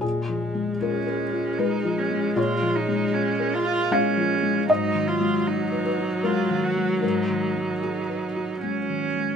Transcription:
<<
  \new Staff \with { instrumentName = "Cello" } { \time 3/4 \key gis \dorian \tempo 4 = 77 r4 cis'4 dis'8 cis'8 | eis'8 dis'8 cis'8 eis'8 cis'4 | dis'8 eis'8 dis'4 eis'8 fis'8 | dis'2 cis'4 | }
  \new Staff \with { instrumentName = "Felt piano" } { \time 3/4 \key gis \dorian gis'4 ais'4 b'4 | cis''2 eis''4 | dis''4. b'8 ais'4 | ais'4 gis'4 r4 | }
  \new Staff \with { instrumentName = "Felt piano" } { \clef bass \time 3/4 \key gis \dorian \tuplet 3/2 { ais,8 eis8 gis8 eis'8 ais'8 eis'8 gis8 eis8 gis8 } | \tuplet 3/2 { ais,8 eis8 gis8 eis'8 ais'8 eis'8 gis8 eis8 gis8 } | \tuplet 3/2 { gis,8 dis8 gis8 fis'8 b'8 fis'8 gis8 dis8 gis8 } | \tuplet 3/2 { gis,8 dis8 gis8 fis'8 b'8 fis'8 gis8 dis8 gis8 } | }
  \new Staff \with { instrumentName = "Viola" } { \clef bass \time 3/4 \key gis \dorian gis2.~ | gis2. | fis2.~ | fis2~ fis8. r16 | }
>>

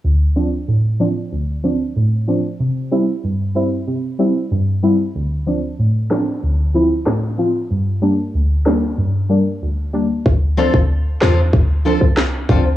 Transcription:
<<
  \new Staff \with { instrumentName = "Steel-string acoustic guitar" } { \time 4/4 \key d \minor \tempo 4 = 94 r1 | r1 | r1 | r1 |
r8 <c' f' a' c''>8 r8 <c' f' a' c''>8 r8 <c' f' a' c''>8 r8 <c' f' a' c''>8 | }
  \new Staff \with { instrumentName = "Synth stab" } { \time 4/4 \key d \minor << { r8 <f c' d'>8 r8 <f c' d'>8 r8 <f c' d'>8 r8 <f c' d'>8 | r8 <g c' e'>8 r8 <g c' e'>8 r8 <g c' e'>8 r8 <g c' e'>8 | r8 <f c' d'>8 r8 <f c' d'>8 r8 <f c' e'>8 r8 <f c' f'>8 | r8 <g bes d'>8 r8 <g bes d'>8 r8 <g bes d'>8 r8 <g bes d'>8 |
r8 <f c' d'>8 r8 <f c' f'>8 r8 <f c' d'>8 r8 <f c' d'>8 | } \\ { d,4 a,4 d,4 a,4 | c4 g,4 c4 g,4 | d,4 a,4 d,4 a,4 | g,4 d,4 g,4 d,4 |
r1 | } >> }
  \new Staff \with { instrumentName = "808-style bass" } { \clef bass \time 4/4 \key d \minor r1 | r1 | r1 | r1 |
d,8. d,8. e,8 d,8. c,8. d,8 | }
  \new DrumStaff \with { instrumentName = "Drums" } \drummode { \time 4/4 r4 r4 r4 r4 | r4 r4 r4 r4 | r4 r8 <ss sn>8 r4 <ss sn>4 | r4 r8 <ss sn>8 r4 r4 |
bd8. bd16 r8 <ss sn>8 bd4 <ss sn>8 bd8 | }
>>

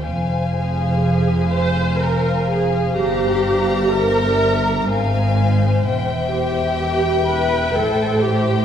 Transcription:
<<
  \new Staff \with { instrumentName = "Violin section" } { \time 3/4 \key f \dorian \tempo 4 = 62 aes''2. | bes''2 aes''4 | \key e \minor g''2. | }
  \new Staff \with { instrumentName = "Violin section" } { \time 3/4 \key f \dorian << { f''2.~ | f''4 e''4 f''4 | \key e \minor e''2. | } \\ { c''2.~ | c''2 c''4~ | c''4 b'4 c''4 | } >> }
  \new Staff \with { instrumentName = "Viola section" } { \time 3/4 \key f \dorian r8 aes'4 c''8 bes'8 aes'8 | g'4 bes'4. r8 | \key e \minor r8 g'4 b'8 a'8 g'8 | }
  \new Staff \with { instrumentName = "Cello section" } { \clef bass \time 3/4 \key f \dorian f,2. | g,2 aes,4 | \key e \minor e,2 a,4 | }
  \new Staff \with { instrumentName = "Double bass section" } { \clef bass \time 3/4 \key f \dorian f,,2. | g,,2 aes,,4 | \key e \minor e,,2 a,,4 | }
>>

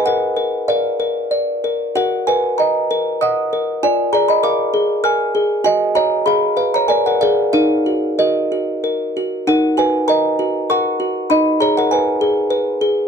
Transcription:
\new Staff \with { instrumentName = "Music box" } { \time 3/4 \key ees \minor \tempo 4 = 97 << { <bes' ges''>4 <bes' f''>4. r8 | <bes' ges''>8 <ces'' aes''>8 <ees'' bes''>4 <ges'' ees'''>4 | <d'' aes''>8 <d'' bes''>16 <ees'' ces'''>16 <f'' d'''>4 <aes'' f'''>4 | <ees'' aes''>8 <des'' bes''>8 <f'' ces'''>8. <des'' bes''>16 <d'' aes''>16 <bes' ges''>16 <aes' f''>8 |
<bes' f''>4 <ges' ees''>4. r8 | <bes' ges''>8 <ces'' aes''>8 <ees'' bes''>4 <ges'' des'''>4 | <ees'' ces'''>8 <des'' bes''>16 <bes' ges''>16 <ces'' aes''>4. r8 | } \\ { r8 bes'8 d''8 bes'8 d''8 bes'8 | ges'8 bes'4 bes'8 ees''8 bes'8 | f'8 aes'8 bes'8 aes'8 bes'8 aes'8 | ges'8 <ges' ees''>8 aes'8 <ces'' f''>8 bes'8 <bes' d''>8 |
ees'8 ges'8 bes'8 ges'8 bes'8 ges'8 | ees'8 ges'8 bes'8 ges'8 bes'8 ges'8 | ees'8 aes'4 aes'8 ces''8 aes'8 | } >> }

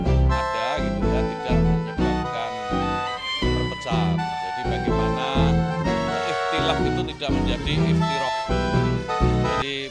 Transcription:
<<
  \new Staff \with { instrumentName = "Violin" } { \time 4/4 \key e \minor \tempo 4 = 125 g''16 r2. r8. | r4. g''16 a''8 b''16 c'''8 b''4~ | b''16 r2. r8. | r1 |
r1 | }
  \new Staff \with { instrumentName = "Bandoneon" } { \time 4/4 \key e \minor << { r8 a''4 g''8 e''16 g''8 fis''16 e''16 fis''8 g''16 | a''8 fis''2 r4. | r8 a''4 g''8 e''16 g''8 fis''16 e''16 fis''8 g''16 | ais''8 fis''2 r4. |
r8 a''4 g''8. e''8 fis''8. g''8 | } \\ { r8 <c'' e''>4. <a' b'>2 | <dis'' fis''>8 <b' dis''>2 r4. | r8 fis''4. <a' c''>2 | <cis'' e''>8 <ais' cis''>4. r2 |
r8 e''4 <b' e''>4~ <b' e''>16 <a' dis''>8. <b' e''>8 | } >> }
  \new Staff \with { instrumentName = "String section" } { \time 4/4 \key e \minor <c' e' g'>8 r4 <c' e' g'>8 <b e' a'>8 r8 <b e' a'>8 r8 | <b dis' fis'>8 r4 <b dis' fis'>8 r4 <b dis' fis'>8 r8 | <g e' fis'>8 r4 <g e' fis'>8 <c' e' a'>8 r8 <c' e' a'>8 r8 | <ais e' fis'>8 r4 <ais e' fis'>8 <b dis' fis'>8 r8 <b dis' fis'>8 r8 |
<b e' g'>8 r4 <b e' g'>8 <b e' g'>8 r8 <b dis' a'>8 r8 | }
  \new Staff \with { instrumentName = "Grand piano" } { \clef bass \time 4/4 \key e \minor <c, c e g c' g'>8 r4 <g,, g, e g c' g'>8 <a,, a, e a b a'>8 r8 <e,, e, e a b a'>8 r8 | <b,, b, dis fis b fis'>8 r4 <fis,, fis, dis fis b fis'>8 r4 <b,, b, dis fis b fis'>8 r8 | <e, e g b fis'>8 r4 <b,, b, e g b fis'>8 <a,, a, e a c' a'>8 r8 <e,, e, e a c' a'>8 r32 dis,32 e,32 f,32 | <fis, e fis ais cis' fis'>8 r4 <cis, cis e ais cis' fis'>8 <b,, b, dis fis b fis'>8 r8 <fis,, fis, dis fis b fis'>8 r32 cis,32 d,32 dis,32 |
<e, e g b g'>8 r4 <b,, b, e g b g'>8 <b,, b, e g b g'>8 r8 <b,, b, dis a b fis'>8 r32 cis,32 d,32 r32 | }
  \new Staff \with { instrumentName = "Upright bass" } { \clef bass \time 4/4 \key e \minor c,16. r4 r32 g,,16. r32 a,,16. r8 r32 e,,16. r8 r32 | b,,16. r4 r32 fis,,16. r4 r32 b,,16. r8 r32 | e,16. r4 r32 b,,16. r32 a,,16. r8 r32 e,,16. r8 r32 | fis,,16. r4 r32 cis,16. r32 b,,16. r8 r32 fis,,16. r16 cis,32 d,32 dis,32 |
e,16. r4 r32 b,,16. r32 b,,16. r8 r32 b,,16. r16 cis,32 d,32 r32 | }
>>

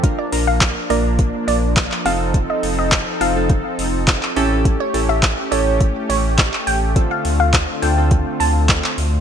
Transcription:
<<
  \new Staff \with { instrumentName = "Synth pluck" } { \time 4/4 \key bes \major \tempo 4 = 104 r16 d''16 r16 f''16 r8 d''8. r16 d''16 r8. f''16 r16 | r16 ees''16 r16 ees''16 r8 f''4 r4. | r16 cis''16 r16 e''16 r8 cis''8. r16 cis''16 r8. g''16 r16 | r16 f''16 r16 f''16 r8 g''8. r16 a''16 r4 r16 | }
  \new Staff \with { instrumentName = "Synth keys" } { \time 4/4 \key bes \major <bes d' f' bes'>16 r16 <bes d' f' bes'>8. r16 <bes d' f' bes'>4. r8 <c' ees' f' a'>8~ | <c' ees' f' a'>4 r8 <c' ees' f' a'>16 <c' ees' f' a'>4. r16 <cis' e' g' a'>8~ | <cis' e' g' a'>16 r16 <cis' e' g' a'>8. r16 <cis' e' g' a'>4. r4 | <c' d' f' a'>4 r8 <c' d' f' a'>16 <c' d' f' a'>4. r8. | }
  \new Staff \with { instrumentName = "Supersaw synth" } { \time 4/4 \key bes \major << { bes2.~ bes8 <ees' a'>8~ | <ees' a'>2.~ <ees' a'>8 <cis' g'>8~ | <cis' g'>1 | <d c' f'>1 | } \\ { f2.~ f8 c'8~ | c'2.~ c'8 a8~ | a1~ | a1 | } >> }
  \new Staff \with { instrumentName = "Sub bass" } { \clef bass \time 4/4 \key bes \major r8 bes,,4 bes,,4 bes,,4 f,,8~ | f,,8 f,,4 f,,4 f,,4 a,,8~ | a,,8 a,,4 a,,4 a,,4 a,,8~ | a,,8 d,4 d,4 d,4 d,8 | }
  \new DrumStaff \with { instrumentName = "Drums" } \drummode { \time 4/4 <hh bd>8 hho8 <hc hh bd sn>8 hho8 <hh bd>8 hho8 <hc hh bd sn>16 hc16 hho8 | <hh bd>8 hho8 <hc hh bd sn>8 hho8 <hh bd>8 hho8 <hc hh bd sn>16 hc16 hho8 | <hh bd>8 hho8 <hc hh bd sn>8 hho8 <hh bd>8 hho8 <hc hh bd sn>16 hc16 hho8 | <hh bd>8 hho8 <hc hh bd sn>8 hho8 <hh bd>8 hho8 <hc hh bd sn>16 hc16 hho8 | }
>>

